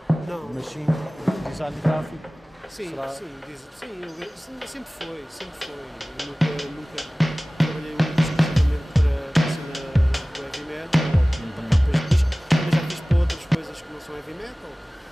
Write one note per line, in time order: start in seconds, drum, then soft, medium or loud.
0.10 snare soft
0.27 closed hi-hat medium
0.66 closed hi-hat medium
0.88 snare soft
1.06 closed hi-hat medium
1.28 snare soft
1.45 closed hi-hat medium
1.85 snare soft
1.85 open hi-hat medium
2.05 closed hi-hat soft
2.24 closed hi-hat medium
2.63 closed hi-hat medium
3.03 closed hi-hat medium
3.42 closed hi-hat medium
3.82 closed hi-hat medium
4.03 closed hi-hat soft
4.22 closed hi-hat medium
4.61 closed hi-hat medium
5.01 closed hi-hat medium
5.40 closed hi-hat medium
5.61 closed hi-hat medium
6.01 closed hi-hat medium
6.19 closed hi-hat medium
6.41 snare soft
6.59 closed hi-hat medium
6.98 closed hi-hat medium
7.20 snare soft
7.38 closed hi-hat medium
7.60 snare soft
8.00 snare soft
8.18 snare medium
8.39 snare medium
8.56 kick loud
8.56 closed hi-hat medium
8.96 kick medium
8.96 closed hi-hat medium
9.35 snare loud
9.35 closed hi-hat medium
9.75 closed hi-hat medium
9.95 kick medium
10.14 closed hi-hat medium
10.35 closed hi-hat soft
10.54 closed hi-hat medium
10.93 snare loud
10.93 closed hi-hat medium
11.14 kick medium
11.33 closed hi-hat medium
11.72 kick loud
11.72 closed hi-hat medium
11.94 snare soft
12.11 kick medium
12.11 closed hi-hat medium
12.32 closed hi-hat soft
12.51 snare loud
12.51 closed hi-hat medium
12.73 snare medium
12.90 closed hi-hat medium
13.11 kick medium
13.30 closed hi-hat medium
13.52 snare soft